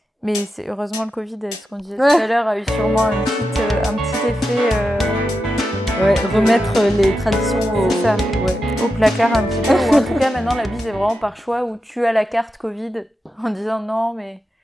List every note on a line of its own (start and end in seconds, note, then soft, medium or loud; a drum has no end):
0.35 closed hi-hat medium
0.93 closed hi-hat soft
1.51 closed hi-hat medium
2.10 closed hi-hat soft
2.67 3.05 B1 medium
2.67 4.96 B3 medium
2.67 2.94 D4 medium
2.67 4.96 D4 medium
2.67 2.95 A4 medium
2.67 4.97 A4 medium
2.67 2.95 C#5 medium
2.67 4.97 C#5 medium
2.67 kick loud
2.67 closed hi-hat medium
2.97 3.09 F#3 medium
2.97 3.09 D4 medium
2.97 3.09 F#4 medium
2.97 muted clean electric guitar stroke soft
2.97 closed hi-hat medium
3.11 3.24 B1 medium
3.11 3.23 B3 medium
3.11 3.23 D4 medium
3.11 3.24 D4 medium
3.11 3.24 F#4 medium
3.11 3.24 A4 medium
3.11 3.23 B4 medium
3.11 3.23 C#5 medium
3.26 3.38 A3 medium
3.26 3.38 D4 medium
3.26 3.37 F#4 medium
3.26 3.38 A4 loud
3.26 muted clean electric guitar stroke soft
3.26 snare loud
3.26 closed hi-hat medium
3.41 3.53 B2 medium
3.41 muted clean electric guitar stroke soft
3.55 3.78 A3 medium
3.55 3.69 D4 medium
3.55 3.79 D4 medium
3.55 3.79 F#4 medium
3.55 3.78 A4 medium
3.55 3.69 A4 medium
3.55 3.68 C#5 medium
3.55 kick medium
3.55 snare soft
3.55 closed hi-hat medium
3.69 3.82 B1 medium
3.69 3.82 D4 soft
3.69 3.82 A4 soft
3.69 3.81 C#5 soft
3.69 kick medium
3.84 muted clean electric guitar stroke soft
3.84 kick medium
3.84 closed hi-hat medium
3.98 4.11 D2 medium
3.98 4.12 D4 medium
3.98 4.13 A4 medium
3.98 4.14 C#5 medium
4.12 4.25 B3 medium
4.12 4.24 D4 medium
4.12 4.25 D4 medium
4.12 4.25 F#4 medium
4.12 4.26 A4 medium
4.12 4.25 B4 medium
4.12 4.26 D5 medium
4.12 snare soft
4.12 closed hi-hat medium
4.28 4.40 B1 medium
4.28 muted clean electric guitar stroke soft
4.42 4.55 B2 medium
4.42 muted clean electric guitar stroke soft
4.42 snare loud
4.42 closed hi-hat medium
4.57 4.80 A3 medium
4.57 4.80 D4 medium
4.57 4.70 D4 medium
4.57 4.80 F#4 medium
4.57 4.80 A4 medium
4.57 4.71 A4 medium
4.57 4.71 C#5 medium
4.71 4.84 B1 medium
4.71 muted clean electric guitar stroke soft
4.71 kick medium
4.71 closed hi-hat medium
4.86 4.98 E1 medium
4.86 muted clean electric guitar stroke soft
4.99 5.37 G1 medium
4.99 7.28 A3 medium
4.99 5.27 B3 medium
4.99 7.28 E4 medium
4.99 5.28 E4 medium
4.99 7.28 G4 medium
4.99 5.28 A4 medium
4.99 7.29 B4 medium
4.99 kick loud
4.99 closed hi-hat loud
5.14 5.26 G3 medium
5.14 5.26 D4 medium
5.14 5.27 E4 medium
5.14 5.26 G4 medium
5.29 muted clean electric guitar stroke soft
5.29 closed hi-hat medium
5.44 5.56 G1 medium
5.44 5.56 B3 medium
5.44 5.57 B3 medium
5.44 5.56 D4 medium
5.44 5.55 E4 medium
5.44 5.56 E4 medium
5.44 5.56 A4 medium
5.44 5.56 B4 medium
5.58 5.70 A3 medium
5.58 5.70 D4 medium
5.58 5.70 E4 medium
5.58 5.70 A4 medium
5.58 muted fingered electric bass stroke soft
5.58 muted clean electric guitar stroke soft
5.58 snare loud
5.58 closed hi-hat medium
5.73 5.85 G2 medium
5.73 muted clean electric guitar stroke soft
5.87 6.11 A3 medium
5.87 6.01 B3 medium
5.87 6.11 D4 medium
5.87 6.11 E4 medium
5.87 6.01 E4 medium
5.87 6.11 A4 medium
5.87 6.01 A4 medium
5.87 kick medium
5.87 closed hi-hat medium
6.01 6.14 D2 medium
6.01 6.14 B3 soft
6.01 6.14 E4 soft
6.01 6.14 B4 medium
6.16 6.28 G3 medium
6.16 6.28 D4 medium
6.16 6.28 E4 medium
6.16 6.28 G4 loud
6.16 muted clean electric guitar stroke soft
6.16 kick medium
6.16 closed hi-hat medium
6.30 6.43 B1 medium
6.30 6.43 B3 medium
6.30 6.44 E4 medium
6.30 6.45 A4 medium
6.44 6.69 E3 medium
6.44 6.69 A3 medium
6.44 6.57 B3 medium
6.44 6.68 B3 medium
6.44 6.57 E4 medium
6.44 6.69 E4 loud
6.44 6.58 B4 medium
6.44 snare soft
6.44 closed hi-hat medium
6.59 6.72 A1 medium
6.59 muted clean electric guitar stroke soft
6.75 snare loud
6.75 closed hi-hat medium
6.88 7.01 A1 medium
6.88 muted clean electric guitar stroke soft
6.88 snare soft
7.02 7.16 F#1 medium
7.02 7.18 B3 medium
7.02 7.17 E4 medium
7.02 7.15 A4 medium
7.02 kick medium
7.02 closed hi-hat medium
7.17 7.32 G1 medium
7.17 muted clean electric guitar stroke soft
7.30 7.69 A1 loud
7.30 9.30 A3 medium
7.30 7.59 B3 medium
7.30 9.30 C#4 medium
7.30 7.59 C#4 medium
7.30 9.31 G#4 medium
7.30 7.59 G#4 medium
7.30 9.31 B4 medium
7.30 kick loud
7.30 closed hi-hat loud
7.60 muted clean electric guitar stroke soft
7.60 closed hi-hat medium
7.75 7.88 A1 medium
7.75 7.88 B3 medium
7.75 7.87 C#4 medium
7.75 7.87 G#4 medium
7.89 muted clean electric guitar stroke soft
7.89 snare loud
7.89 closed hi-hat medium
8.04 8.17 A2 medium
8.04 muted clean electric guitar stroke soft
8.18 8.33 B3 medium
8.18 8.32 C#4 medium
8.18 8.32 G#4 medium
8.18 kick loud
8.18 snare soft
8.18 closed hi-hat medium
8.33 8.46 A1 medium
8.33 8.46 B3 soft
8.33 8.45 C#4 medium
8.33 8.45 G#4 medium
8.33 kick medium
8.47 muted clean electric guitar stroke soft
8.47 kick medium
8.47 closed hi-hat medium
8.62 8.75 C#2 medium
8.62 8.75 B3 medium
8.62 8.75 C#4 medium
8.62 8.76 G#4 medium
8.76 8.88 B3 medium
8.76 8.89 C#4 medium
8.76 8.89 A4 medium
8.76 snare soft
8.76 closed hi-hat medium
8.91 9.03 A1 medium
8.91 muted clean electric guitar stroke soft
9.05 9.18 A2 medium
9.05 muted clean electric guitar stroke soft
9.05 snare loud
9.05 closed hi-hat medium
9.20 9.34 B3 medium
9.20 9.34 C#4 medium
9.20 9.35 G#4 medium
9.33 9.47 E1 medium
9.33 11.61 A3 medium
9.33 11.62 E4 medium
9.33 11.62 F#4 medium
9.33 11.62 D5 medium
9.33 muted clean electric guitar stroke soft
9.33 kick medium
9.33 closed hi-hat medium
9.49 9.63 F#1 medium
9.49 muted clean electric guitar stroke soft
9.49 snare soft
9.63 10.00 E1 loud
9.63 9.90 D4 medium
9.63 9.90 F#4 medium
9.63 9.91 A4 medium
9.63 closed hi-hat loud
9.92 muted clean electric guitar stroke soft
9.92 closed hi-hat medium
10.06 10.19 E1 medium
10.06 10.19 D4 medium
10.06 10.19 F#4 medium
10.06 10.18 A4 medium
10.21 muted clean electric guitar stroke soft
10.21 muted fingered electric bass stroke medium
10.21 snare loud
10.21 closed hi-hat medium
10.35 10.48 E2 medium
10.35 muted clean electric guitar stroke soft
10.49 10.64 D4 medium
10.49 10.63 F#4 medium
10.49 10.63 A4 loud
10.49 kick loud
10.49 closed hi-hat medium
10.63 10.77 B1 loud
10.63 10.77 D4 soft
10.63 10.76 F#4 medium
10.63 10.76 B4 medium
10.63 kick medium
10.78 muted clean electric guitar stroke soft
10.78 kick medium
10.78 closed hi-hat medium
10.93 11.06 G#1 medium
10.93 11.06 D4 medium
10.93 11.07 F#4 medium
10.93 11.08 A4 medium
11.07 11.20 D4 medium
11.07 11.20 F#4 medium
11.07 11.20 B4 medium
11.07 snare soft
11.07 closed hi-hat medium
11.23 11.35 F#1 medium
11.23 muted clean electric guitar stroke soft
11.37 muted clean electric guitar stroke soft
11.37 snare soft
11.51 11.64 F#1 medium
11.51 muted clean electric guitar stroke soft
11.51 snare medium
11.66 11.78 E1 medium
11.66 snare medium
11.81 muted clean electric guitar stroke soft
11.81 snare medium